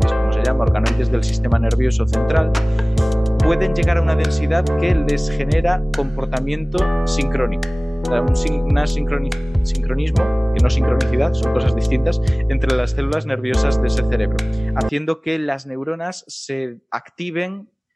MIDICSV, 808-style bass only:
0, 0, Header, 1, 2, 480
1, 0, Start_track
1, 0, Tempo, 845070
1, 12, Time_signature, 4, 2, 24, 8
1, 8458, End_track
2, 0, Start_track
2, 0, Title_t, "808-style bass"
2, 0, Program_c, 0, 38
2, 13, Note_on_c, 0, 33, 107
2, 368, Note_off_c, 0, 33, 0
2, 383, Note_on_c, 0, 33, 102
2, 843, Note_off_c, 0, 33, 0
2, 862, Note_on_c, 0, 33, 106
2, 1102, Note_on_c, 0, 36, 100
2, 1111, Note_off_c, 0, 33, 0
2, 1213, Note_on_c, 0, 33, 101
2, 1222, Note_off_c, 0, 36, 0
2, 1336, Note_off_c, 0, 33, 0
2, 1342, Note_on_c, 0, 33, 103
2, 1679, Note_off_c, 0, 33, 0
2, 1693, Note_on_c, 0, 33, 102
2, 1923, Note_off_c, 0, 33, 0
2, 2173, Note_on_c, 0, 38, 103
2, 2760, Note_off_c, 0, 38, 0
2, 2782, Note_on_c, 0, 26, 95
2, 3119, Note_off_c, 0, 26, 0
2, 3133, Note_on_c, 0, 26, 94
2, 3830, Note_off_c, 0, 26, 0
2, 3853, Note_on_c, 0, 28, 106
2, 4680, Note_off_c, 0, 28, 0
2, 4702, Note_on_c, 0, 28, 101
2, 4933, Note_off_c, 0, 28, 0
2, 4943, Note_on_c, 0, 28, 96
2, 5403, Note_off_c, 0, 28, 0
2, 5423, Note_on_c, 0, 28, 113
2, 5663, Note_on_c, 0, 35, 99
2, 5672, Note_off_c, 0, 28, 0
2, 5768, Note_off_c, 0, 35, 0
2, 5774, Note_on_c, 0, 33, 102
2, 6004, Note_off_c, 0, 33, 0
2, 6013, Note_on_c, 0, 36, 103
2, 6600, Note_off_c, 0, 36, 0
2, 6623, Note_on_c, 0, 33, 94
2, 6959, Note_off_c, 0, 33, 0
2, 6973, Note_on_c, 0, 33, 94
2, 7434, Note_off_c, 0, 33, 0
2, 7693, Note_on_c, 0, 33, 109
2, 8458, Note_off_c, 0, 33, 0
2, 8458, End_track
0, 0, End_of_file